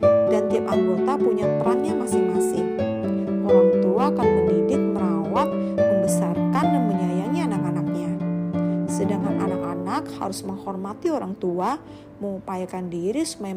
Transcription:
0.03 A2 D5
0.27 A3 F#4
0.50 A3 F#4
0.72 A3 F#4 E5
0.97 A3 F#4
1.20 A3 F#4
1.42 D3 D5
1.65 A3 F#4
1.88 A3 F#4
2.11 A3 F#4
2.34 A3 F#4
2.57 A3 F#4
2.79 A2 C#5
3.03 G3 E4
3.27 G3 E4
3.49 G3 E4 B4
3.73 G3 E4
3.97 G3 E4
4.22 E2 A4
4.47 G3 E4
4.72 G3 E4
4.98 G3 E4
5.24 G3 E4
5.36 C#5
5.51 G3 E4
5.78 A2 D5
6.07 F3 D4
6.35 F3 D4
6.63 F3 D4 F5
6.93 F3 D4
7.24 F3 D4
7.55 D3
7.86 F3 D4
8.20 F3 D4
8.53 F3 D4
8.88 F3 D4
9.03 A2
9.21 F3 C#4 D4
9.30 E4
9.39 A4
9.47 C#5

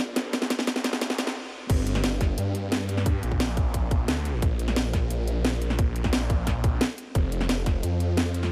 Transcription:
Already playing: A#1
0.16 snare, closed hi-hat
0.33 kick, snare, closed hi-hat
0.42 snare
0.50 snare, closed hi-hat
0.59 snare
0.67 G#1, kick, snare, closed hi-hat
0.76 snare
0.84 snare, closed hi-hat
0.93 snare
1.01 kick, snare, closed hi-hat
1.10 snare
1.18 C2, snare, closed hi-hat
1.27 snare
1.70 G1, kick, closed hi-hat, crash
1.87 closed hi-hat
1.95 snare
2.04 G1, snare, closed hi-hat
2.21 kick, snare, closed hi-hat
2.38 G2, closed hi-hat
2.55 closed hi-hat
2.72 snare, closed hi-hat
2.89 closed hi-hat
2.97 snare
3.06 kick, closed hi-hat
3.23 A#1, closed hi-hat
3.32 kick
3.40 snare, closed hi-hat
3.57 kick, closed hi-hat
3.74 kick, closed hi-hat
3.91 kick, closed hi-hat
4.08 D2, snare, closed hi-hat
4.25 closed hi-hat
4.42 A#1, kick, closed hi-hat
4.59 closed hi-hat
4.68 snare
4.76 A#1, snare, closed hi-hat
4.93 kick, snare, closed hi-hat
5.10 A#1, closed hi-hat
5.28 closed hi-hat
5.45 snare, closed hi-hat
5.62 closed hi-hat
5.70 snare
5.79 kick, closed hi-hat
5.96 A#1, closed hi-hat
6.04 kick, snare
6.13 snare, closed hi-hat
6.30 kick, closed hi-hat
6.47 kick, snare, closed hi-hat
6.64 kick, closed hi-hat
6.81 snare, closed hi-hat
6.98 closed hi-hat
7.15 F1, kick, closed hi-hat
7.32 closed hi-hat
7.41 snare
7.49 F1, snare, closed hi-hat
7.66 kick, snare, closed hi-hat
7.83 F2, closed hi-hat
8.00 closed hi-hat
8.17 snare, closed hi-hat
8.34 closed hi-hat
8.43 snare

